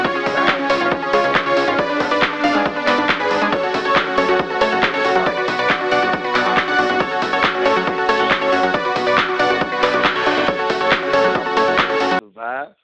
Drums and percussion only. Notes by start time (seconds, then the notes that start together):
0.05 kick, closed hi-hat
0.16 closed hi-hat
0.26 kick, open hi-hat
0.37 closed hi-hat
0.48 kick, clap, closed hi-hat
0.59 closed hi-hat
0.70 open hi-hat
0.81 closed hi-hat
0.91 kick, closed hi-hat
1.02 closed hi-hat
1.13 open hi-hat
1.24 closed hi-hat
1.35 kick, clap, closed hi-hat
1.46 closed hi-hat
1.57 open hi-hat
1.68 closed hi-hat
1.79 kick, closed hi-hat
1.89 closed hi-hat
2.00 kick, open hi-hat
2.11 open hi-hat
2.22 kick, clap, closed hi-hat
2.33 closed hi-hat
2.44 open hi-hat
2.55 closed hi-hat
2.66 kick, closed hi-hat
2.76 closed hi-hat
2.87 clap, open hi-hat
2.98 closed hi-hat
3.09 kick, clap, closed hi-hat
3.20 closed hi-hat
3.31 open hi-hat
3.42 closed hi-hat
3.52 kick, closed hi-hat
3.63 closed hi-hat
3.74 kick, open hi-hat
3.85 closed hi-hat
3.96 kick, clap, closed hi-hat
4.07 closed hi-hat
4.18 open hi-hat
4.28 closed hi-hat
4.39 kick, closed hi-hat
4.50 closed hi-hat
4.61 open hi-hat
4.72 closed hi-hat
4.83 kick, clap, closed hi-hat
4.94 closed hi-hat
5.05 open hi-hat
5.15 closed hi-hat
5.26 kick, closed hi-hat
5.37 closed hi-hat
5.48 kick, open hi-hat
5.59 closed hi-hat
5.70 kick, clap, closed hi-hat
5.81 closed hi-hat
5.91 open hi-hat
6.02 closed hi-hat
6.13 kick, closed hi-hat
6.24 closed hi-hat
6.35 clap, open hi-hat
6.46 closed hi-hat
6.57 kick, clap, closed hi-hat
6.68 closed hi-hat
6.79 open hi-hat
6.89 closed hi-hat
7.00 kick, closed hi-hat
7.11 closed hi-hat
7.22 kick, open hi-hat
7.33 closed hi-hat
7.44 kick, clap, closed hi-hat
7.55 closed hi-hat
7.65 open hi-hat
7.76 closed hi-hat
7.87 kick, closed hi-hat
7.98 closed hi-hat
8.09 open hi-hat
8.31 kick, clap, closed hi-hat
8.42 closed hi-hat
8.53 open hi-hat
8.63 closed hi-hat
8.74 kick, closed hi-hat
8.85 closed hi-hat
8.96 kick, open hi-hat
9.07 open hi-hat
9.18 kick, clap
9.29 closed hi-hat
9.39 open hi-hat
9.50 closed hi-hat
9.61 kick, closed hi-hat
9.72 closed hi-hat
9.83 clap, open hi-hat
9.94 closed hi-hat
10.05 kick, clap, closed hi-hat
10.15 closed hi-hat
10.26 open hi-hat
10.37 closed hi-hat
10.48 kick, closed hi-hat, ride
10.59 closed hi-hat
10.70 kick, open hi-hat, ride
10.81 closed hi-hat
10.92 kick, clap, closed hi-hat, ride
11.02 closed hi-hat
11.13 open hi-hat, ride
11.24 closed hi-hat
11.35 kick, closed hi-hat, ride
11.46 closed hi-hat
11.57 open hi-hat, ride
11.68 closed hi-hat
11.79 kick, clap, closed hi-hat, ride
11.90 closed hi-hat
12.00 open hi-hat, ride
12.11 closed hi-hat